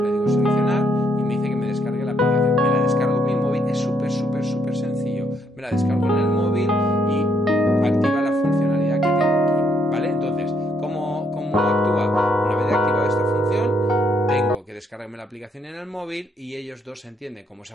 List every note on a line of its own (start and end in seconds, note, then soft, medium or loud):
0.00 0.43 G#3 medium
0.00 0.44 G#4 medium
0.26 0.78 C#3 medium
0.26 0.79 F3 soft
0.26 0.79 B3 medium
0.45 2.17 G#3 medium
0.45 2.25 G#4 medium
2.19 3.33 B2 medium
2.19 3.33 D#3 medium
2.19 3.34 G#3 medium
2.19 2.57 B3 medium
2.19 2.60 B4 loud
2.58 4.89 C#4 medium
2.58 4.88 C#5 loud
5.71 6.24 G#2 medium
5.71 6.24 F#3 medium
5.71 6.25 B3 medium
6.03 6.09 A#4 medium
6.09 6.66 G#3 medium
6.09 6.68 G#4 medium
6.69 7.44 G#3 medium
6.69 7.50 G#4 medium
7.47 8.01 D#4 medium
7.47 8.06 D#5 loud
7.66 8.01 G#2 medium
7.66 8.01 F#3 soft
7.66 8.01 B3 medium
8.04 8.44 C#4 medium
8.04 9.06 C#5 loud
8.44 11.51 D#3 medium
8.44 11.52 G3 medium
8.44 11.52 C#4 medium
9.03 9.21 F4 medium
9.03 9.22 F5 loud
9.21 10.35 D#4 medium
9.21 10.34 D#5 medium
11.54 12.00 G#2 loud
11.54 12.01 G#3 loud
11.54 12.01 F#4 loud
11.54 12.02 A#4 loud
11.58 12.02 B4 loud
12.14 12.59 G#2 medium
12.14 12.60 G#3 medium
12.14 12.60 F#4 medium
12.14 12.61 A#4 medium
12.19 12.61 B4 medium
12.70 13.33 G#2 medium
12.70 13.33 G#3 medium
12.70 13.34 F#4 medium
12.70 13.35 A#4 medium
12.75 13.35 B4 medium
13.90 14.27 A#4 medium
13.90 14.26 F#5 medium
14.29 14.49 B4 medium
14.29 14.48 G#5 medium
14.50 14.55 F#4 medium
14.50 14.55 D#5 medium